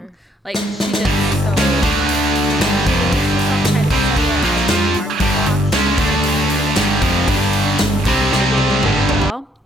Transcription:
0.54 snare
0.80 snare
0.94 snare
1.04 picked electric bass G1, distorted electric guitar G2 D3 G3, tonewheel organ G3 D4 A4, kick, open hi-hat
1.32 picked electric bass G1, distorted electric guitar G2 D3, open hi-hat
1.56 picked electric bass C#2, distorted electric guitar C#3 G#3 C#4, snare, open hi-hat
1.81 picked electric bass D2, distorted electric guitar D3 A3 D4, tonewheel organ D5, kick, open hi-hat
2.09 open hi-hat
2.35 open hi-hat
2.49 snare
2.59 picked electric bass G1, distorted electric guitar G2 D3 G3, tonewheel organ G3 D4 A4, snare, open hi-hat
2.86 picked electric bass F1, distorted electric guitar F2 C3 F3, kick, open hi-hat
3.12 picked electric bass G1, distorted electric guitar G2 D3 G3, kick, open hi-hat
3.39 open hi-hat
3.64 picked electric bass G1, distorted electric guitar G2 D3, snare, open hi-hat
3.90 picked electric bass C2, distorted electric guitar C3 G3 C4, kick, open hi-hat
4.16 picked electric bass D2, distorted electric guitar D3 A3 D4, kick, open hi-hat
4.42 picked electric bass A#1, distorted electric guitar A#2 F3 A#3, open hi-hat
4.57 snare
4.68 picked electric bass F2, distorted electric guitar F3 C4 F4, snare, open hi-hat
4.94 muted picked electric bass stroke, muted distorted electric guitar stroke, open hi-hat
5.20 picked electric bass G1, distorted electric guitar G2 D3 G3, kick, open hi-hat
5.46 picked electric bass G1, distorted electric guitar G2 D3, open hi-hat
5.72 picked electric bass C#2, distorted electric guitar C#3 G#3 C#4, snare, open hi-hat
5.97 picked electric bass D2, distorted electric guitar D3 A3 D4, tonewheel organ D5, kick, open hi-hat
6.23 open hi-hat
6.50 open hi-hat
6.75 picked electric bass G1, distorted electric guitar G2 D3 G3, tonewheel organ G3 D4, snare, open hi-hat
7.01 picked electric bass F1, distorted electric guitar F2 C3 F3, kick, open hi-hat
7.27 picked electric bass G1, distorted electric guitar G2 D3 G3, kick, open hi-hat
7.53 open hi-hat
7.78 picked electric bass G1, distorted electric guitar G2 D3, snare, open hi-hat
8.05 picked electric bass C2, distorted electric guitar C3 G3 C4, kick, open hi-hat
8.31 picked electric bass C2, distorted electric guitar C3 G3 C4, tonewheel organ C4 G4 D5, snare
8.58 high tom
8.70 high tom
8.83 picked electric bass G1, distorted electric guitar G2 D3 G3, tonewheel organ G3 D4 A4, mid tom
9.09 floor tom
9.22 floor tom

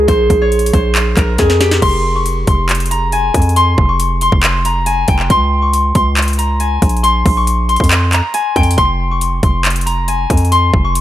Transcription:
Already playing: harp G#4 A#4
0.08 808-style bass A#1, harp C5, kick, closed hi-hat
0.30 808-style bass A#1, kick, closed hi-hat
0.42 harp C#5
0.52 closed hi-hat
0.59 closed hi-hat
0.66 closed hi-hat
0.73 808-style bass A#1, harp C5, kick, closed hi-hat
0.95 clap, closed hi-hat
1.17 808-style bass A#1, harp A#4, kick, clap, closed hi-hat
1.38 808-style bass F2, harp G#4, kick, snare, closed hi-hat
1.50 snare
1.60 harp G4, snare, closed hi-hat
1.71 snare, closed hi-hat
1.82 808-style bass F1, harp C6, kick, closed hi-hat, crash
2.16 harp C#6
2.26 closed hi-hat
2.47 808-style bass F1, harp C6, kick, closed hi-hat
2.69 clap, closed hi-hat
2.75 closed hi-hat
2.80 closed hi-hat
2.86 closed hi-hat
2.91 harp A#5, closed hi-hat
3.12 harp G#5, closed hi-hat
3.34 808-style bass F2, kick, closed hi-hat
3.42 closed hi-hat
3.49 closed hi-hat
3.56 harp C6, closed hi-hat
3.78 808-style bass F1, kick
3.89 harp C#6
4.00 closed hi-hat
4.21 harp C6, closed hi-hat
4.32 808-style bass F1, kick
4.43 clap, closed hi-hat
4.65 harp A#5, closed hi-hat
4.86 harp G#5, closed hi-hat
5.08 808-style bass F1, harp G5, kick, closed hi-hat
5.19 clap
5.30 808-style bass C#2, harp C6, kick, closed hi-hat
5.62 harp C#6
5.73 closed hi-hat
5.95 808-style bass C#2, harp C6, kick, closed hi-hat
6.17 clap, closed hi-hat
6.22 closed hi-hat
6.28 closed hi-hat
6.33 closed hi-hat
6.38 harp A#5, closed hi-hat
6.60 harp G#5, closed hi-hat
6.82 808-style bass A#1, kick, closed hi-hat
6.89 closed hi-hat
6.97 closed hi-hat
7.03 harp C6, closed hi-hat
7.26 808-style bass A#1, kick, open hi-hat
7.37 harp C#6
7.47 closed hi-hat
7.69 harp C6, closed hi-hat
7.76 808-style bass F2, kick, closed hi-hat
7.84 closed hi-hat
7.91 clap, closed hi-hat
8.13 harp A#5, clap, closed hi-hat
8.34 harp G#5, closed hi-hat
8.56 808-style bass F2, harp G5, kick, closed hi-hat
8.63 closed hi-hat
8.71 closed hi-hat
8.78 808-style bass F1, harp C6, kick, closed hi-hat
9.11 harp C#6
9.21 closed hi-hat
9.43 808-style bass F1, harp C6, kick, closed hi-hat
9.65 clap, closed hi-hat
9.70 closed hi-hat
9.76 closed hi-hat
9.81 closed hi-hat
9.86 harp A#5, closed hi-hat
10.08 harp G#5, closed hi-hat
10.30 808-style bass F2, kick, closed hi-hat
10.37 closed hi-hat
10.45 closed hi-hat
10.52 harp C6, closed hi-hat
10.74 808-style bass F1, kick
10.85 harp C#6
10.95 closed hi-hat

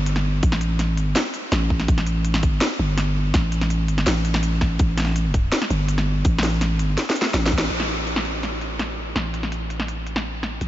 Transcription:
Already playing: 808-style bass G1
0.06 closed hi-hat
0.16 snare
0.43 808-style bass A1, kick, closed hi-hat
0.52 snare
0.61 closed hi-hat
0.79 snare, closed hi-hat
0.93 808-style bass G#1
0.97 closed hi-hat
1.16 snare, closed hi-hat
1.34 closed hi-hat
1.52 808-style bass A1, snare, closed hi-hat
1.70 kick
1.80 snare
1.88 808-style bass A1, kick, closed hi-hat
1.98 snare
2.07 closed hi-hat
2.25 closed hi-hat
2.34 snare
2.39 808-style bass G#1
2.43 kick, closed hi-hat
2.61 snare, closed hi-hat
2.79 808-style bass G1
2.98 snare, closed hi-hat
3.34 808-style bass A1, kick, snare, closed hi-hat
3.52 closed hi-hat
3.61 snare
3.70 closed hi-hat
3.84 808-style bass G#1
3.88 closed hi-hat
3.98 snare
4.07 808-style bass A1, snare, closed hi-hat
4.25 closed hi-hat
4.34 snare
4.43 closed hi-hat
4.61 kick, snare
4.79 808-style bass A1, kick, closed hi-hat
4.98 snare, closed hi-hat
5.00 snare
5.02 snare
5.05 snare
5.07 snare
5.09 snare
5.11 snare
5.14 snare, closed hi-hat
5.34 kick, closed hi-hat
5.52 snare, closed hi-hat
5.62 snare
5.70 808-style bass G1, closed hi-hat
5.89 closed hi-hat
5.98 snare
6.25 808-style bass A1, kick, closed hi-hat
6.39 snare
6.43 snare, closed hi-hat
6.61 snare, closed hi-hat
6.75 808-style bass G#1
6.79 closed hi-hat
6.98 snare, closed hi-hat
7.10 snare
7.16 closed hi-hat
7.22 snare
7.34 808-style bass A1, snare, closed hi-hat
7.46 snare
7.52 kick, closed hi-hat
7.58 snare
7.70 808-style bass A1, closed hi-hat
7.80 snare
7.89 closed hi-hat
8.07 closed hi-hat
8.16 snare
8.25 closed hi-hat
8.43 snare, closed hi-hat
8.61 closed hi-hat
8.79 snare, closed hi-hat
9.16 808-style bass A1, snare, closed hi-hat
9.34 closed hi-hat
9.43 snare
9.52 closed hi-hat
9.70 closed hi-hat
9.80 snare
9.88 closed hi-hat
10.07 closed hi-hat
10.16 snare
10.43 snare
10.61 808-style bass A1, closed hi-hat

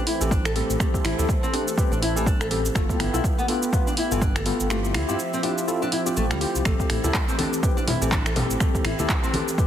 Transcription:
Already playing: analog synth pad E3 A3 C4 G4
0.07 nylon-string guitar E4, open hi-hat
0.21 detuned saw bass A1, nylon-string guitar E3, tine electric piano C4 G4 A4, shaker
0.31 nylon-string guitar D4, kick, shaker
0.45 nylon-string guitar A4, finger snap, shaker
0.56 nylon-string guitar G3, tine electric piano C4 G4 A4, open hi-hat
0.70 detuned saw bass A1, shaker
0.80 nylon-string guitar A3, tine electric piano C4 G4 A4, analog synth pad A4, finger snap, kick, shaker
0.94 kick, shaker
1.04 detuned saw bass A1, nylon-string guitar E4, finger snap, open hi-hat
1.18 detuned saw bass D2, tine electric piano C4 G4 A4, nylon-string guitar E4, shaker
1.29 kick, shaker
1.43 nylon-string guitar C4, shaker
1.53 tine electric piano C4 G4 A4, nylon-string guitar D4, open hi-hat
1.68 shaker
1.78 tine electric piano C4 G4 B4, kick, shaker
1.91 detuned saw bass A1, nylon-string guitar D4, shaker
2.02 nylon-string guitar E4, open hi-hat
2.16 nylon-string guitar E3, tine electric piano C4 G4 A4, shaker
2.26 nylon-string guitar D4, kick, shaker
2.40 detuned saw bass A1, nylon-string guitar A4, finger snap, shaker
2.51 nylon-string guitar G3, tine electric piano C4 G4 A4, open hi-hat
2.66 shaker
2.75 detuned saw bass G1, nylon-string guitar A3, tine electric piano B3 F4 A4, analog synth pad B3 G4, finger snap, kick, shaker
2.89 kick, shaker
2.99 detuned saw bass G1, nylon-string guitar E4, finger snap, open hi-hat
3.13 detuned saw bass B1, tine electric piano B3 F4 A4, nylon-string guitar E4, shaker
3.24 kick, shaker
3.38 nylon-string guitar B3, shaker
3.48 tine electric piano B3 F4 A4, nylon-string guitar D4, open hi-hat
3.63 shaker
3.73 tine electric piano B3 F4 B4, kick, shaker
3.87 nylon-string guitar D4, shaker
3.97 nylon-string guitar E4, open hi-hat
4.11 detuned saw bass G1, nylon-string guitar E3, tine electric piano B3 F4 A4, shaker
4.22 nylon-string guitar D4, kick, shaker
4.36 nylon-string guitar A4, finger snap, shaker
4.46 nylon-string guitar G3, tine electric piano B3 F4 A4, open hi-hat
4.60 detuned saw bass G1, shaker
4.70 analog synth pad F3 C4 E5, nylon-string guitar A3, tine electric piano C4 E4 F4 G4, finger snap, shaker
4.85 shaker
4.94 detuned saw bass D2, nylon-string guitar E4, finger snap, open hi-hat
5.09 detuned saw bass G2, tine electric piano C4 E4 F4 G4, nylon-string guitar E4, shaker
5.19 shaker
5.33 nylon-string guitar C4, shaker
5.43 tine electric piano C4 E4 F4 G4, nylon-string guitar D4, open hi-hat
5.58 shaker
5.68 tine electric piano C4 E4 F4 A4, shaker
5.82 nylon-string guitar D4, shaker
5.92 nylon-string guitar E4, open hi-hat
6.06 tine electric piano C4 E4 F4 G4, nylon-string guitar D4, shaker
6.17 detuned saw bass A1, nylon-string guitar A3, shaker
6.31 detuned saw bass D2, nylon-string guitar G3, finger snap, shaker
6.41 tine electric piano C4 E4 F4 G4, nylon-string guitar G4, open hi-hat
6.55 detuned saw bass C2, shaker
6.65 detuned saw bass A1, analog synth pad E3 A3, nylon-string guitar A3, tine electric piano C4 A4, finger snap, kick, shaker
6.80 kick, shaker
6.90 detuned saw bass A1, nylon-string guitar E4, finger snap, open hi-hat
7.04 detuned saw bass D2, tine electric piano C4 G4 A4, nylon-string guitar E4, high conga, shaker
7.14 kick, clap, shaker
7.28 nylon-string guitar C4, shaker
7.38 tine electric piano C4 G4 A4, nylon-string guitar D4, open hi-hat, high conga
7.53 shaker
7.63 tine electric piano C4 G4 B4, kick, shaker
7.77 nylon-string guitar D4, shaker
7.87 nylon-string guitar E4, open hi-hat, high conga, low conga
8.01 detuned saw bass A1, nylon-string guitar E3, tine electric piano C4 G4 A4, shaker
8.12 nylon-string guitar D4, kick, clap, shaker
8.26 nylon-string guitar A4, finger snap, shaker
8.36 nylon-string guitar G3, tine electric piano C4 G4 A4, open hi-hat, low conga
8.50 detuned saw bass A1, shaker
8.60 nylon-string guitar A3, tine electric piano C4 G4 A4, finger snap, kick, shaker
8.75 kick, shaker
8.85 detuned saw bass A1, nylon-string guitar E4, finger snap, open hi-hat
8.99 detuned saw bass D2, tine electric piano C4 G4 A4, nylon-string guitar E4, high conga, shaker
9.09 kick, clap, shaker
9.23 nylon-string guitar C4, shaker
9.33 tine electric piano C4 G4 A4, nylon-string guitar D4, open hi-hat, high conga
9.48 shaker
9.58 tine electric piano C4 G4 B4, kick, shaker

